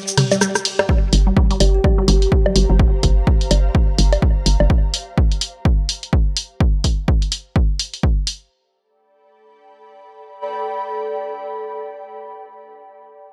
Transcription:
Already playing: G4
0.08 shaker
0.17 G3, cross-stick, open hi-hat, mid tom, ride
0.32 G3, open hi-hat, low woodblock, shaker
0.41 G3, cross-stick, shaker
0.55 cross-stick, shaker
0.65 open hi-hat, ride
0.79 G3, cross-stick, ride, low woodblock
0.89 G3 G4, kick
1.13 G1, open hi-hat
1.27 G3 C5
1.37 G3, kick
1.51 G3, open hi-hat
1.60 G1 G4, open hi-hat, low woodblock
1.69 A#5
1.74 G4
1.84 G3, kick, low woodblock
1.97 G3 F5
2.08 G1 G3 G4, open hi-hat
2.22 open hi-hat
2.32 kick
2.46 G3, low woodblock
2.56 G1 G3, open hi-hat
2.70 G1 G3
2.79 kick
3.03 G1, kick, open hi-hat
3.27 kick
3.41 open hi-hat
3.51 G1, open hi-hat, low woodblock
3.75 kick
3.98 G1, open hi-hat
4.13 open hi-hat, low woodblock
4.22 kick
4.46 G1, open hi-hat
4.60 G1, low woodblock
4.70 kick
4.94 open hi-hat
5.18 kick
5.32 open hi-hat
5.41 open hi-hat
5.65 kick
5.89 open hi-hat
6.03 open hi-hat
6.13 kick
6.37 open hi-hat
6.60 kick
6.84 kick, open hi-hat
7.08 kick
7.22 open hi-hat
7.32 open hi-hat
7.56 kick
7.79 open hi-hat
7.94 open hi-hat
8.03 kick
8.27 open hi-hat
8.51 A4
8.59 D5
8.67 G5
8.73 B5

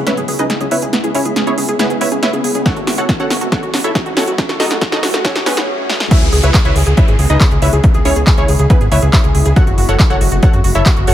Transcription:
Already playing: riser
0.07 C#4 E4 B4 C#5 E5, snare, closed hi-hat
0.17 G#1 G#4, closed hi-hat
0.28 C#2 B3 G#4, open hi-hat
0.39 C#2 C#4 D#4 G#4 B4 D#5, closed hi-hat
0.50 G#4, snare, closed hi-hat
0.61 C#2 C#4 G#4, closed hi-hat
0.71 C#2 B3 E4 B4 C#5 E5, open hi-hat
0.82 C#2 C#4 G#4, closed hi-hat
0.93 B3, snare, closed hi-hat
1.04 C#2 E4 G#4, closed hi-hat
1.14 C#2 C#4 E4 G#4 C#5, open hi-hat
1.25 C#2 E4 G#4, closed hi-hat
1.36 C#4 G#4, snare, closed hi-hat
1.47 C#2 B3 C#4 E4 G#4 C#5, closed hi-hat
1.58 C#2 C#4 G#4, open hi-hat
1.68 C#2 E4 G#4, closed hi-hat
1.79 B3 C#4 E4 G#4 B4, snare, closed hi-hat
1.90 G#1 G#4, closed hi-hat
2.01 C#2 B3 E4 B4 C#5 E5, open hi-hat
2.12 C#2 C#4 G#4, closed hi-hat
2.23 E4 B4 C#5 E5, snare, closed hi-hat
2.33 C#2 C#4 G#4, closed hi-hat
2.44 C#2 B3 G#4, open hi-hat
2.55 C#2 C#4 G#4, closed hi-hat
2.66 C#4 F#4 A4 C#5 F#5, kick, snare, closed hi-hat
2.76 F#1 F#4 A4, closed hi-hat
2.87 F#1 F#4, snare, open hi-hat
2.98 F#1 F#4 A4 C#5 F#5, closed hi-hat
3.09 F#4, kick, snare, closed hi-hat
3.20 F#1 C#4 F#4 A4 C#5 F#5, closed hi-hat
3.30 F#1 F#4, snare, open hi-hat
3.41 F#1 F#4 A4, closed hi-hat
3.52 F#4 A4 C#5 F#5, kick, snare, closed hi-hat
3.63 F#2 F#4, closed hi-hat
3.74 F#1 C#4 F#4, snare, open hi-hat
3.84 F#1 E4 F#4 A4 C#5 E5, closed hi-hat
3.95 F#4, kick, snare, closed hi-hat
4.06 F#1 F#4, closed hi-hat
4.17 F#1 C#4 F#4 A4 C#5 F#5, snare, open hi-hat
4.28 F#1 F#4, closed hi-hat
4.38 C#4, kick, snare, closed hi-hat
4.49 F#1 F#4 A4, snare, closed hi-hat
4.60 F#1 D#4 F#4 A4 D#5, snare, open hi-hat
4.71 F#1 F#4 A4, snare, closed hi-hat
4.81 F#4, kick, snare, closed hi-hat
4.92 F#1 C#4 D#4 F#4 A4 D#5, snare, closed hi-hat
5.03 F#1 F#4, snare, open hi-hat
5.14 F#1 F#4 A4, snare, closed hi-hat
5.25 C#4 F#4 A4 C#5, kick, snare, closed hi-hat, swell
5.35 F#2 F#4, snare, closed hi-hat
5.46 F#1 B3 C#4 F#4 B4, snare, open hi-hat
5.57 F#1 F#4 F#5, snare, closed hi-hat
5.90 snare
6.00 snare
6.11 E4 B4 C#5 E5, kick, closed hi-hat, crash, downlifter
6.22 C#2 G#4, closed hi-hat
6.33 C#2 G#4, open hi-hat
6.43 C#2 E4 B4 C#5 E5, closed hi-hat
6.54 G#4, kick, clap, closed hi-hat
6.65 C#2 E4 B4 C#5 E5, closed hi-hat
6.75 C#2 G#4, open hi-hat
6.86 C#2 G#4, closed hi-hat
6.97 E4 B4 C#5 E5, kick, closed hi-hat
7.08 G#1 G#4, closed hi-hat
7.19 C#2 G#4, open hi-hat
7.30 C#2 D#4 G#4 B4 D#5, closed hi-hat
7.40 G#4, kick, clap, closed hi-hat
7.51 C#2 G#4, closed hi-hat
7.62 C#2 E4 B4 C#5 E5, open hi-hat
7.73 C#2 G#4, closed hi-hat
7.84 kick, closed hi-hat
7.94 C#2 G#4, closed hi-hat
8.05 C#2 C#4 E4 G#4 C#5, open hi-hat
8.16 C#2 G#4, closed hi-hat
8.27 G#4, kick, clap, closed hi-hat
8.38 C#2 C#4 E4 G#4 C#5, closed hi-hat
8.48 C#2 G#4, open hi-hat
8.59 C#2 G#4, closed hi-hat
8.70 B3 E4 G#4 B4, kick, closed hi-hat
8.81 G#1 G#4, closed hi-hat
8.91 C#2 E4 B4 C#5 E5, open hi-hat
9.02 C#2 G#4, closed hi-hat
9.13 E4 B4 C#5 E5, kick, clap, closed hi-hat
9.24 C#2 G#4, closed hi-hat
9.35 C#2 G#4, open hi-hat
9.46 C#2 G#4, closed hi-hat
9.56 F#4 A4 C#5 F#5, kick, closed hi-hat
9.67 F#1 F#4, closed hi-hat
9.78 F#1 F#4, open hi-hat
9.89 F#1 F#4 A4 C#5 F#5, closed hi-hat
9.99 F#4, kick, clap, closed hi-hat
10.10 F#1 F#4 A4 C#5 F#5, closed hi-hat
10.21 F#1 F#4, open hi-hat
10.32 F#1 F#4, closed hi-hat
10.43 F#4 A4 C#5 F#5, kick, closed hi-hat
10.53 F#2 F#4, closed hi-hat
10.64 F#1 F#4, open hi-hat
10.75 F#1 E4 A4 C#5 E5, closed hi-hat
10.86 F#4, kick, clap, closed hi-hat
10.97 F#1 F#4, closed hi-hat
11.07 F#1 F#4 A4 C#5 F#5, open hi-hat

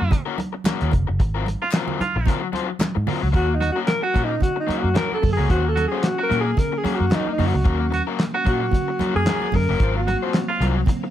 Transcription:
Already playing: F#4
0.00 F#2, muted overdriven electric guitar stroke
0.11 muted overdriven electric guitar stroke, kick, closed hi-hat, muted conga, low conga
0.26 A#3 C#4 F#4 A#4
0.38 muted overdriven electric guitar stroke, closed hi-hat, muted conga, high conga
0.53 muted overdriven electric guitar stroke
0.64 A#3 C#4 F#4 A#4, snare, clap, closed hi-hat, muted conga, high conga
0.81 D#2, closed hi-hat
0.91 F1, muted overdriven electric guitar stroke, kick, closed hi-hat, low conga
1.07 F#1, muted overdriven electric guitar stroke
1.20 G#1, muted overdriven electric guitar stroke, kick, closed hi-hat, muted conga
1.35 F#3 C4 F4 A#4
1.46 muted overdriven electric guitar stroke, closed hi-hat, muted conga, high conga
1.62 F4, muted overdriven electric guitar stroke
1.71 snare, clap
1.74 F#3 C4 F4 A#4, clap, closed hi-hat
1.88 low conga
2.00 F4, muted overdriven electric guitar stroke, muted fingered electric bass stroke, closed hi-hat, muted conga, high conga
2.16 A#1, muted overdriven electric guitar stroke
2.26 F#3 C4 F4 A#4, kick, closed hi-hat, low conga
2.41 muted overdriven electric guitar stroke
2.53 F#3 C4 F4 C5, closed hi-hat, high conga
2.68 muted overdriven electric guitar stroke
2.79 muted overdriven electric guitar stroke, snare, clap, closed hi-hat, muted conga, high conga
2.95 G#2, muted overdriven electric guitar stroke, high conga
3.07 F#3 C4 F4 A#4, open hi-hat, muted conga, low conga
3.21 C#2, muted overdriven electric guitar stroke
3.32 D#2 F#3 A#3 C#4 F#4 A#4 F5, kick, closed hi-hat
3.48 muted overdriven electric guitar stroke
3.54 D#4
3.60 F#4, muted overdriven electric guitar stroke, closed hi-hat, muted conga, high conga
3.72 F#4 A#4
3.76 A#3 C#4 F#4
3.87 A#4, snare, clap, closed hi-hat, muted conga
4.01 F#4, muted overdriven electric guitar stroke
4.14 A#2 A#3 C#4 F#4 A#4, kick, closed hi-hat, muted conga, high conga
4.24 D#4
4.30 muted overdriven electric guitar stroke
4.40 F#4, kick, closed hi-hat, low conga
4.56 D#4, muted overdriven electric guitar stroke
4.67 A#3 C#4 F#4 A#4, muted fingered electric bass stroke, closed hi-hat, muted conga, high conga
4.78 F#4, muted overdriven electric guitar stroke
4.84 F#2
4.94 A#3 C#4 F#4 A#4, snare, clap, closed hi-hat, high conga
5.12 A4, high conga
5.22 F#2, muted overdriven electric guitar stroke, kick, open hi-hat, muted conga, low conga
5.32 G#4
5.37 C#2 A#3 C#4 F#4 A#4
5.49 D#2 A#3 C#4 F#4 C5, kick, closed hi-hat, muted conga
5.64 muted overdriven electric guitar stroke
5.68 A4
5.76 F#4, muted overdriven electric guitar stroke, closed hi-hat, muted conga, high conga
5.88 G#4
5.92 A#3 C#4 F#4 C5
6.04 F#4, snare, clap, closed hi-hat, muted conga
6.18 F#4, muted overdriven electric guitar stroke
6.23 A#4
6.29 A#2 A#3 C#4 F#4 A#4, closed hi-hat, muted conga, high conga
6.41 G#4
6.45 muted overdriven electric guitar stroke
6.57 A#4, kick, closed hi-hat, muted conga, low conga
6.72 muted overdriven electric guitar stroke
6.78 G#4
6.84 A#3 C#4 F#4 A#4, muted fingered electric bass stroke, closed hi-hat, muted conga, high conga
6.95 F#4
6.99 F#2, muted overdriven electric guitar stroke
7.10 A#3 C#4 F#4 A#4, snare, clap, closed hi-hat, muted conga, high conga
7.15 D#4
7.27 muted overdriven electric guitar stroke, high conga
7.32 D#4
7.38 F#2 A#3 C#4 F#4 A#4, open hi-hat, muted conga, low conga
7.47 F#4
7.54 C#2, muted overdriven electric guitar stroke
7.65 D#2 A#3 C#4 F#4 A#4, kick, closed hi-hat
7.80 muted overdriven electric guitar stroke
7.91 F#4, muted overdriven electric guitar stroke, closed hi-hat, muted conga, high conga
8.07 A#3 C#4 F#4 A#4
8.19 snare, clap, closed hi-hat, muted conga
8.34 F#4, muted overdriven electric guitar stroke
8.45 A#2 A#3 C#4 F#4 A#4, kick, closed hi-hat, muted conga, high conga
8.61 muted overdriven electric guitar stroke
8.71 kick, closed hi-hat, low conga
8.88 muted overdriven electric guitar stroke
8.99 A#3 C#4 F#4 A#4, muted fingered electric bass stroke, closed hi-hat, muted conga, high conga
9.15 F#2 G#4, muted overdriven electric guitar stroke
9.26 A#3 C#4 F#4 A#4, snare, clap, closed hi-hat, muted conga, high conga
9.42 high conga
9.52 F#2 A#4, muted overdriven electric guitar stroke, kick, open hi-hat, muted conga, low conga
9.69 F#1 A#3 C#4 F#4 A#4
9.79 G#1 F#3 C4 F4 C5, kick, closed hi-hat, muted conga
9.96 F#4, muted overdriven electric guitar stroke
10.07 F#4, muted overdriven electric guitar stroke, closed hi-hat, muted conga, high conga
10.22 F#3 C4 F4 C5
10.34 snare, clap, closed hi-hat
10.48 F4, muted overdriven electric guitar stroke
10.60 C2 F#3 C4 F4 A#4, closed hi-hat, muted conga, high conga
10.76 muted overdriven electric guitar stroke
10.86 muted overdriven electric guitar stroke, kick, closed hi-hat, muted conga, low conga
11.04 muted overdriven electric guitar stroke

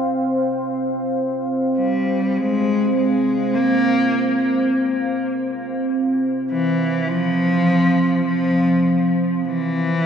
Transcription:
Already playing: C4 C5 F5
1.77 G3
2.38 G#3
2.96 G#3
3.54 A#3
6.51 E3
7.08 F3
8.26 F3
9.46 E3

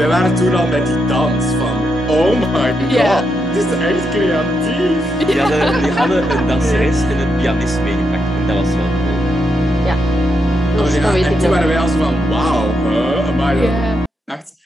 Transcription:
Already playing: B1 B2 F#3 B3 C#4 D#4 G#6
2.94 B1 F3
3.05 C#4

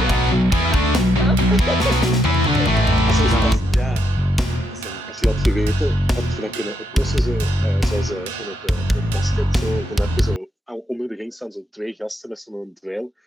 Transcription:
0.09 B1 B2 F#3 B3, kick, crash
0.31 B1 B2 F#3
0.52 E2 E3 B3 E4, kick, crash
0.74 D2 D3 A3 D4, kick
0.95 B1 B2 F#3, snare, crash
1.16 B1 B2 F#3
1.37 B2 F#3, crash
1.41 B1
1.59 E2 E3 B3 E4, kick
1.80 B1 B2 F#3 B3, snare
1.91 snare
2.02 B1 B2 F#3, snare
2.13 snare
2.24 E2 E3 B3 E4, high tom
2.34 high tom
2.44 D2 D3 A3 D4, high tom
2.55 mid tom
2.66 A1 A2 E3 A3, mid tom
2.77 mid tom
2.87 mid tom
2.98 mid tom
3.10 mid tom
3.19 floor tom
3.31 floor tom
3.42 floor tom
3.52 F#1, kick, china
3.74 A1, kick
3.95 F#1, china
4.17 F#1
4.38 E1, kick, snare, china
4.82 china
5.24 F#1, kick, china
5.45 A1, kick
5.66 F#1, china
5.89 F#1
6.09 E1, kick, snare, china
6.53 china
6.96 F#1, kick, china
7.18 A1, kick
7.40 F#1, china
7.61 F#1
7.82 E1, kick, snare, china
8.26 china
8.69 F#1, kick, china
8.90 A1, kick
9.11 F#1, china
9.33 F#1
9.54 E1, kick, snare, china
9.97 E1, kick, china
10.19 F#1, kick

